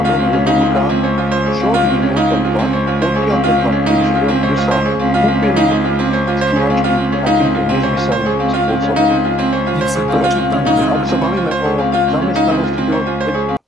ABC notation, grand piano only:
X:1
M:3/4
L:1/16
Q:1/4=106
K:Db
V:1 name="Grand piano"
F C D E C F C c F c A C | F C D E C F C c F c A C | F C D E C F C c F c A C | F C D E C F C c F c A C |
F C D E C F C c F c A C | F C D E C F C c F c A C | F C D E C F C c F c A C | F C D E C F C c F c A C |]